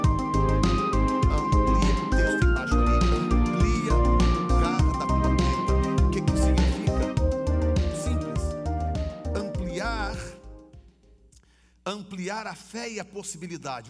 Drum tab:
HH |xxxxxxxxxxxxxxox|xxxxxxxxxxxxxxox|xxxxxxxxxxxxxxox|xxxxxxxxxxxxxxxx|
SD |----o-------o---|----o-------o---|----o-------o---|----o-------o---|
BD |o-------o-o-----|o-------o-------|o-------o-o---o-|o---o---o---o---|

HH |xxxxxxxxxxxxxxxx|
SD |----o---ooo--ooo|
BD |o---o---o---o---|